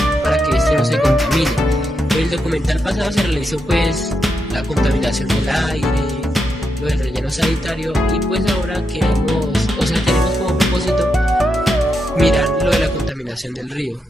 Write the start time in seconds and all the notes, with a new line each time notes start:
Already playing: D#3 C4 D4 A#4
0.00 C2 D5
0.12 closed hi-hat
0.25 D2 D#5, closed hi-hat
0.39 closed hi-hat
0.51 C2 E5, kick, closed hi-hat
0.66 D#5, closed hi-hat
0.78 A#2, closed hi-hat
0.92 D5, closed hi-hat
1.05 C3, kick, clap, closed hi-hat
1.19 clap, closed hi-hat
1.31 C2, clap, closed hi-hat
1.45 A1, clap, closed hi-hat
1.57 B1 D3 B3 C#4 A4, kick, closed hi-hat
1.72 closed hi-hat
1.84 closed hi-hat
1.99 D2, closed hi-hat
2.11 B1, kick, snare, clap, closed hi-hat
2.25 closed hi-hat
2.37 B1, closed hi-hat
2.52 closed hi-hat
2.64 A1, kick, closed hi-hat
2.78 closed hi-hat
2.90 A1, closed hi-hat
3.05 closed hi-hat
3.17 B1, kick, snare, clap, closed hi-hat
3.32 closed hi-hat
3.44 E1, closed hi-hat
3.58 closed hi-hat
3.70 F#1 F#3 A3 E4 G#4, kick, closed hi-hat
3.85 closed hi-hat
3.97 closed hi-hat
4.11 F#1, closed hi-hat
4.23 E1, kick, snare, clap, closed hi-hat
4.38 closed hi-hat
4.50 A1, closed hi-hat
4.64 closed hi-hat
4.76 A1 G3 B3 C4 A4, kick, closed hi-hat
4.91 closed hi-hat
5.03 A1, closed hi-hat
5.17 closed hi-hat
5.30 A2, kick, snare, clap, closed hi-hat
5.44 closed hi-hat
5.56 B1, closed hi-hat
5.70 A1, closed hi-hat
5.82 B1 D3 B3 C#4 A4, kick, closed hi-hat
5.97 closed hi-hat
6.09 closed hi-hat
6.23 D2, closed hi-hat
6.36 B1, kick, snare, clap, closed hi-hat
6.50 closed hi-hat
6.62 B1, closed hi-hat
6.77 closed hi-hat
6.89 A1, kick, closed hi-hat
7.03 closed hi-hat
7.16 A1, closed hi-hat
7.30 closed hi-hat
7.42 B1, kick, snare, clap, closed hi-hat
7.56 closed hi-hat
7.68 E1, closed hi-hat
7.83 closed hi-hat
7.94 F#1 F#3 A3 E4 G#4, kick, closed hi-hat
8.09 closed hi-hat
8.22 closed hi-hat
8.36 F#1, closed hi-hat
8.48 E1, kick, snare, clap, closed hi-hat
8.62 closed hi-hat
8.75 A1, closed hi-hat
8.89 closed hi-hat
9.01 A1 G3 B3 C4 A4, kick, snare, closed hi-hat
9.15 closed hi-hat
9.28 A1, snare, closed hi-hat
9.42 closed hi-hat
9.55 A2, kick, snare, closed hi-hat
9.69 snare, closed hi-hat
9.81 B1, snare, closed hi-hat
9.95 A1, snare, closed hi-hat
10.07 B1 B3 D4 F#4 A4 C#5, kick, closed hi-hat, crash
10.22 closed hi-hat
10.34 closed hi-hat
10.48 D2, closed hi-hat
10.60 B1, kick, snare, clap, closed hi-hat
10.75 closed hi-hat
10.87 B1 D5, closed hi-hat
11.01 closed hi-hat
11.14 A1 F#5, kick, closed hi-hat
11.28 closed hi-hat
11.40 A1 E5, closed hi-hat
11.54 closed hi-hat
11.67 B1, kick, snare, clap, closed hi-hat
11.79 D5, closed hi-hat
11.93 E1 D5, open hi-hat
12.07 C#5, closed hi-hat
12.19 F#1 A3 E4 F#4 G#4 C#5, kick, closed hi-hat
12.34 closed hi-hat
12.46 closed hi-hat
12.60 F#1, closed hi-hat
12.73 E1, kick, snare, clap, closed hi-hat
12.87 closed hi-hat
12.99 A1, closed hi-hat